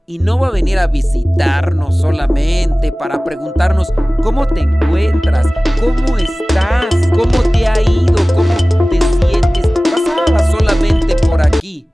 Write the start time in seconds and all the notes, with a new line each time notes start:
0.20 F2 F4 E5, closed hi-hat, claves
0.32 E4, closed hi-hat
0.41 F4
0.53 F1 F4
0.62 C5, snare, closed hi-hat
0.74 F4, closed hi-hat
0.83 F5, claves
0.95 closed hi-hat
1.04 A4, closed hi-hat
1.16 F4, closed hi-hat
1.25 F2 E4
1.37 F4, closed hi-hat
1.46 F4, snare, closed hi-hat
1.58 C5, closed hi-hat
1.67 F4
1.79 F5
1.88 F2, closed hi-hat, claves
2.00 A4, closed hi-hat
2.09 F4
2.20 F1 E4
2.30 F4, snare, closed hi-hat
2.41 F4, closed hi-hat
2.51 C5
2.62 F4, closed hi-hat
2.72 F5, closed hi-hat
2.83 closed hi-hat, claves
2.93 A4
3.04 F4, closed hi-hat
3.14 E4, snare, closed hi-hat
3.25 F4, closed hi-hat, claves
3.35 F4
3.46 C5, claves
3.56 D2 E4, closed hi-hat, claves
3.67 E5, closed hi-hat
3.88 D1 A4
3.98 E4, snare, closed hi-hat
4.09 E4, closed hi-hat
4.18 E4, claves
4.30 E4, closed hi-hat
4.39 C5, closed hi-hat
4.51 E4
4.60 D2 E5
4.72 closed hi-hat
4.81 A4, snare, closed hi-hat
4.93 E4, closed hi-hat
5.02 E4
5.14 E4
5.23 D2 E4, closed hi-hat, claves
5.35 C5, closed hi-hat
5.44 E4
5.56 D1 E5
5.65 snare, closed hi-hat
5.77 A4, closed hi-hat
5.86 E4
5.98 E4, closed hi-hat
6.07 E4, closed hi-hat
6.19 E4, closed hi-hat, claves
6.21 claves
6.25 E4, claves
6.40 A4
6.49 D2 E4, cross-stick, snare, closed hi-hat
6.61 cross-stick, closed hi-hat, claves
6.70 C2 C5
6.82 A4, cross-stick, claves
6.91 F2 F4 E5, closed hi-hat, claves
7.03 E4, closed hi-hat
7.12 F4
7.24 F1 F4, kick
7.30 C5, kick, snare, closed hi-hat
7.37 kick
7.45 F4, closed hi-hat
7.54 F5, kick, claves
7.66 closed hi-hat
7.75 A4, closed hi-hat
7.87 F4, kick
7.96 F2 E4
8.08 F4, kick, closed hi-hat
8.17 F4, snare, closed hi-hat
8.29 C5, closed hi-hat
8.38 F4, snare
8.42 snare
8.45 snare
8.50 F5, snare
8.52 snare
8.56 F2, snare, closed hi-hat, claves
8.71 A4, closed hi-hat
8.80 F4
8.92 F1 E4
9.01 F4, snare, closed hi-hat
9.13 F4, closed hi-hat
9.22 C5, kick
9.34 F4, closed hi-hat
9.43 F5, kick, closed hi-hat
9.55 closed hi-hat, claves
9.64 A4, kick
9.76 F4, closed hi-hat
9.85 E4, snare, closed hi-hat
9.97 F4, closed hi-hat, claves
10.06 F4, snare
10.18 C5, claves
10.27 D2 E4, closed hi-hat, claves
10.39 E5, closed hi-hat
10.60 D1 A4, kick
10.69 E4, snare, closed hi-hat
10.81 E4, closed hi-hat
10.90 E4, kick, claves
10.93 claves
10.96 claves
10.99 E4, closed hi-hat, claves
11.11 C5, closed hi-hat
11.18 closed hi-hat
11.23 E4, kick, closed hi-hat
11.25 closed hi-hat
11.32 D2 E5
11.44 kick, closed hi-hat
11.53 A4, snare, closed hi-hat